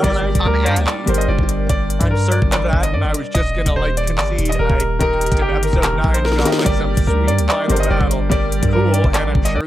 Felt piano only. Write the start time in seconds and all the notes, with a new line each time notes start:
0.03 G3 G4 A#4 D5
1.06 G3 G4 A#4 C5
4.99 D#3 D#4 G4 A#4
6.44 D#3 D#4 G4 A#4
6.65 G3 G4 A#4 D5
7.68 G3 G4 A#4 C5
8.30 G3 G4 A#4 D5